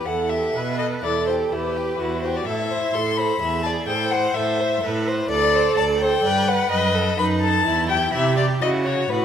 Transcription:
0.06 E2 E4 A4 F#5
0.29 G4 E5
0.55 B2 B4
0.78 A4 D#5
1.03 E2 E4 A4 D5
1.27 G4 C5
1.51 E2 E4 G4 B4
1.76 G4
1.99 E2 E4 F#4
2.23 G4 C5
2.36 D5
2.45 A2 E4 A4 E5
2.71 C5
2.93 A2 A4 C6
3.17 C5 B5
3.41 E2 G#4 E5
3.63 D5 A5
3.87 A2 A4 C5 G5
4.11 C5 F#5
4.34 A2 A4 C5 E5
4.60 C5
4.83 A2 A4 B4
5.07 C5
5.29 D2 A4 D5
5.55 C5
5.77 D2 D5 A5
6.00 C5 G5
6.24 G2 B4 D5
6.48 B4 F#5
6.71 F#2 B4 D#5
6.94 A4
7.18 F#2 D#4 B4 B5
7.41 A4 A5
7.65 E2 E4
7.89 G4 G5
8.12 C3 E4 G4 E5
8.36 G4 D5
8.62 C#3 E4 F#4 D#5
8.85 F#4 C#5
9.10 A2 F#4 B4

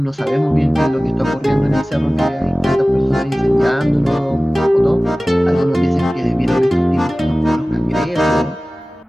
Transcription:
0.18 G4
0.27 F4
0.50 D#2
0.75 G3 A#3 D#4 G4
0.97 A#1
1.23 G3 A#3 D#4
1.44 G#1 G#4
1.70 G#3 C4 D#4
1.92 D#2 D#4
2.17 G#3 C4 D#4 F4
2.40 F1
2.64 A3 C4 F4 G4
2.88 C2
3.11 A3 C4 F4
3.32 A#1 G4
3.58 G3 A#3 D#4
3.81 A#1 D4
4.06 F3 A#3 D4 F4
4.30 D#2
4.54 G3 A#3 D#4 G4
4.78 A#1
5.04 G3 A#3 D#4
5.20 A#4
5.27 F2 A4
5.52 F3 A3 C4
5.74 F2 F4
5.99 F3 A3 C4 F4
6.23 A#1
6.47 F3 A#3 D4 G4
6.63 G4
6.71 F2 F4
6.96 F3 A#3 D4
7.09 D4
7.19 D#2 D#4
7.44 G3 A#3 D#4
7.68 A#1
7.92 G3 A#3 D#4
8.16 D#2 G3 A#3 D#4

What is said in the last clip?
No sabemos bien qué es lo que está ocurriendo en el cerro, que hay tantas personas incendiándolo o todo. Algunos dicen que vieron estos tipos que son como unos cangrejos.